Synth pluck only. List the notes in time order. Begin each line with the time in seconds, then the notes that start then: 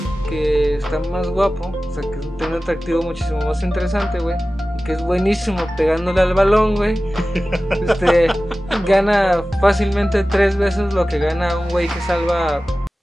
0.05 C5
0.25 A4
0.55 A4
0.84 C5
1.14 A4
1.43 A4
1.74 C5
2.03 A4
2.53 C5
2.92 C5
3.21 F5
3.41 F5
3.71 D5
4.00 F5
4.30 F5
4.59 F5
4.89 F5
5.18 F5
5.68 A5
6.08 C6
6.37 C5
6.56 A4
6.87 A4
7.16 C5
7.46 A4
7.75 A4
8.05 C5
8.34 A4
8.84 C5
9.24 C5
9.52 G5
9.72 F5
10.03 E5
10.31 G5
10.62 F5
10.91 F5
11.21 G5
11.50 F5
12.00 A#5
12.39 C6
12.68 C5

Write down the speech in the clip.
que está más guapo, o sea, que tiene un atractivo muchísimo más interesante, güey, y que es buenísimo pegándole al balón, güey, este, gana fácilmente tres veces lo que gana un güey que salva,